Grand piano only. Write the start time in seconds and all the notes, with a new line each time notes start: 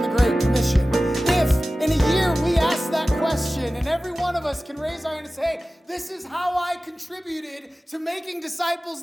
Already playing: F3 A#3 C4 D4 A4
0.19 F3 A#3 C4 C#4 F4
0.28 D4
0.91 F3 A#3 C4 D4 A#4
1.27 F#3 A#3 C4 D#4 A#4
2.00 F3 A3 B3 D4 A4
2.59 F3 A3 B3 D4 B4
3.09 F3 A3 B3 D4 D#4
3.18 E4
4.19 D4 B4
4.41 G4 E5
4.55 F4 D5
4.78 D4 B4
4.89 E3 G3 B3 D4 G4
5.48 E3 G3 B3 D4 E4
5.98 E3 G3 B3 D4 G4
6.70 E3 G3 B3 D4 E4